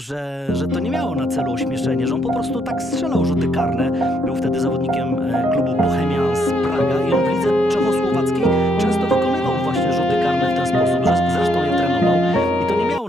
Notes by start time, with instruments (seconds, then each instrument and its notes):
0.48 upright piano F2
0.71 upright piano C4
0.94 upright piano F5
1.16 upright piano C4
1.38 upright piano F5
1.60 upright piano C4
1.83 upright piano C3
2.06 upright piano C4
2.29 upright piano F5
2.50 upright piano C4
2.71 upright piano F5
2.92 upright piano C4
3.15 upright piano F2
3.36 upright piano C3
3.58 upright piano F5
3.79 upright piano C4
4.01 upright piano F5
4.23 upright piano C4
4.44 upright piano C3
4.67 upright piano C4
4.89 upright piano F5
5.12 upright piano C4
5.34 upright piano F5
5.44 upright piano D#5
5.57 upright piano C4
5.78 upright piano F2 F5, violin G#4
6.12 upright piano G#4
6.46 upright piano C4
6.78 upright piano C3 C#5
7.12 upright piano C4 C5, violin A#4
7.44 violin G#4, upright piano G#4
7.80 upright piano C4
8.12 upright piano C3
8.43 upright piano F2 A#4, violin G4
8.77 upright piano G#3
9.11 upright piano C4 C5
9.44 upright piano C3
9.75 upright piano C4, violin F4
10.09 upright piano G#4
10.41 upright piano C4
10.73 upright piano C3 D#5
11.05 upright piano F2 F5, violin F4
11.38 upright piano G#4
11.70 upright piano C#4
12.01 upright piano F3 D#5
12.33 upright piano F2 C#5, violin A#4
12.69 upright piano G#4